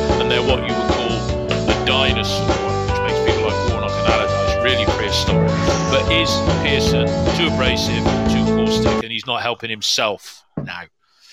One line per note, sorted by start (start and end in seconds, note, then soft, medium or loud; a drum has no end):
0.00 0.48 B2 medium
0.00 0.29 A3 medium
0.00 0.89 D4 medium
0.09 0.30 B1 medium
0.09 1.08 F#3 medium
0.09 0.50 A4 medium
0.09 kick loud
0.09 snare medium
0.09 closed hi-hat medium
0.29 0.49 A1 medium
0.29 0.40 G3 medium
0.29 open hi-hat medium
0.40 0.68 A3 soft
0.49 0.79 B1 medium
0.49 2.09 B2 medium
0.49 0.68 D4 medium
0.49 kick loud
0.49 closed hi-hat medium
0.69 1.47 A3 medium
0.69 1.25 F#4 medium
0.69 open hi-hat medium
0.79 0.96 C#2 medium
0.89 1.28 D4 medium
0.89 kick loud
0.89 snare loud
0.89 closed hi-hat medium
1.09 1.43 B1 medium
1.09 1.67 F#3 soft
1.09 open hi-hat medium
1.29 2.28 D4 medium
1.29 kick medium
1.29 closed hi-hat medium
1.48 1.65 A1 medium
1.48 1.87 A3 medium
1.48 open hi-hat medium
1.68 1.86 B1 loud
1.68 2.12 F#3 medium
1.68 2.10 F#4 medium
1.68 kick medium
1.68 snare medium
1.68 closed hi-hat medium
1.88 2.05 F#1 medium
1.88 2.12 A3 medium
1.88 open hi-hat medium
2.08 2.34 G1 loud
2.08 3.66 G2 medium
2.08 2.29 G4 medium
2.08 kick loud
2.08 closed hi-hat medium
2.28 3.07 D4 medium
2.28 2.90 G4 medium
2.28 open hi-hat medium
2.37 2.55 A1 medium
2.48 2.87 G4 medium
2.48 kick loud
2.48 snare loud
2.48 closed hi-hat medium
2.67 3.08 G1 medium
2.67 3.26 B3 medium
2.67 open hi-hat medium
2.88 4.06 G4 medium
2.88 3.11 B4 loud
2.88 kick medium
2.88 closed hi-hat medium
3.08 3.25 B1 medium
3.08 3.46 D4 medium
3.08 3.51 A4 medium
3.08 open hi-hat medium
3.28 3.45 G1 medium
3.28 4.26 B3 medium
3.28 kick medium
3.28 snare medium
3.28 closed hi-hat medium
3.47 3.65 F#1 medium
3.47 3.86 D4 medium
3.47 3.69 B4 medium
3.47 open hi-hat medium
3.67 3.98 G1 medium
3.67 5.26 G2 medium
3.67 4.91 D5 loud
3.67 kick loud
3.67 closed hi-hat medium
3.87 4.66 D4 soft
3.87 open hi-hat medium
3.98 4.15 A1 medium
4.07 4.46 G4 medium
4.07 kick loud
4.07 snare loud
4.07 closed hi-hat medium
4.27 4.61 G1 medium
4.27 4.86 B3 medium
4.27 open hi-hat medium
4.47 5.31 G4 medium
4.47 kick medium
4.47 closed hi-hat medium
4.67 4.85 F#1 medium
4.67 5.05 D4 medium
4.67 open hi-hat medium
4.87 5.05 G1 loud
4.87 5.31 B3 medium
4.87 5.32 B4 medium
4.87 kick loud
4.87 snare loud
4.87 closed hi-hat medium
5.06 5.25 E1 medium
5.06 5.31 D4 medium
5.06 open hi-hat medium
5.26 5.53 F#1 loud
5.26 6.85 F#2 medium
5.26 5.67 F#2 medium
5.26 5.67 C#3 medium
5.26 5.66 E3 medium
5.26 5.67 A3 medium
5.26 5.68 C#4 medium
5.26 5.68 A4 medium
5.26 kick loud
5.26 closed hi-hat medium
5.30 5.51 A4 medium
5.46 6.26 C#4 medium
5.46 6.07 C#5 medium
5.46 open hi-hat medium
5.58 5.74 G1 medium
5.66 5.87 E3 medium
5.66 5.87 A3 medium
5.66 5.86 C#4 medium
5.66 6.06 A4 medium
5.66 5.86 A4 medium
5.66 kick loud
5.66 snare loud
5.66 closed hi-hat medium
5.87 6.04 F#1 medium
5.87 6.28 E3 soft
5.87 6.47 A3 medium
5.87 6.27 A3 medium
5.87 6.27 C#4 soft
5.87 6.26 A4 soft
5.87 open hi-hat medium
6.06 6.24 A1 medium
6.06 7.26 A4 medium
6.06 6.49 C#5 medium
6.06 kick medium
6.06 closed hi-hat medium
6.26 6.44 F#1 medium
6.26 6.44 E3 soft
6.26 6.45 A3 soft
6.26 6.67 C#4 medium
6.26 6.46 C#4 soft
6.26 6.46 A4 soft
6.26 open hi-hat medium
6.45 6.64 F#1 medium
6.45 6.86 E3 medium
6.45 6.86 A3 medium
6.45 7.45 A3 medium
6.45 6.86 C#4 medium
6.45 6.87 A4 medium
6.45 6.68 B4 medium
6.45 kick loud
6.45 snare medium
6.45 closed hi-hat medium
6.66 6.83 E1 medium
6.66 7.06 C#4 medium
6.66 7.07 A4 medium
6.66 open hi-hat medium
6.86 7.12 F#1 medium
6.86 7.26 F#2 medium
6.86 8.30 F#2 medium
6.86 7.26 C#3 medium
6.86 7.25 E3 medium
6.86 7.25 A3 medium
6.86 7.26 C#4 medium
6.86 7.27 A4 medium
6.86 kick loud
6.86 closed hi-hat medium
7.06 7.85 C#4 medium
7.06 open hi-hat medium
7.17 7.34 E1 medium
7.25 7.46 E3 medium
7.25 7.44 A3 medium
7.25 7.44 C#4 medium
7.25 7.65 A4 medium
7.25 7.43 A4 medium
7.25 kick loud
7.25 snare loud
7.25 closed hi-hat medium
7.44 7.80 F#1 medium
7.44 7.87 E3 soft
7.44 7.86 A3 soft
7.44 8.05 A3 medium
7.44 7.86 C#4 medium
7.44 7.85 A4 medium
7.44 open hi-hat medium
7.66 8.66 A4 medium
7.66 kick medium
7.66 closed hi-hat medium
7.85 8.03 G1 medium
7.85 8.05 E3 soft
7.85 8.06 A3 medium
7.85 8.66 C#4 medium
7.85 8.06 C#4 medium
7.85 8.06 A4 medium
7.85 open hi-hat medium
8.06 8.23 A1 loud
8.06 8.26 E3 medium
8.06 8.26 A3 medium
8.06 8.25 A3 medium
8.06 8.25 C#4 medium
8.06 8.43 G4 medium
8.06 8.25 A4 medium
8.06 kick loud
8.06 snare medium
8.06 closed hi-hat medium
8.25 8.68 A1 medium
8.25 8.45 A3 medium
8.25 8.84 A3 soft
8.25 8.86 C#4 soft
8.25 8.86 E4 soft
8.25 8.86 B4 medium
8.25 kick medium
8.25 open hi-hat medium
8.46 9.01 A3 medium
8.46 8.64 A4 medium
8.46 closed hi-hat medium
8.65 9.01 A4 medium
8.65 open hi-hat medium
8.75 8.92 B1 medium
8.85 9.01 A3 medium
8.85 9.01 C#4 medium
8.85 9.01 E4 medium
8.85 9.01 B4 medium
8.85 9.01 C#5 medium
8.85 kick loud
8.85 snare loud
8.85 closed hi-hat medium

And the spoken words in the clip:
and they're what you would call the dinosaur, which makes people like Warnock and Allardyce really prehistoric. But is Pearson too abrasive and too caustic, and he's not helping himself now?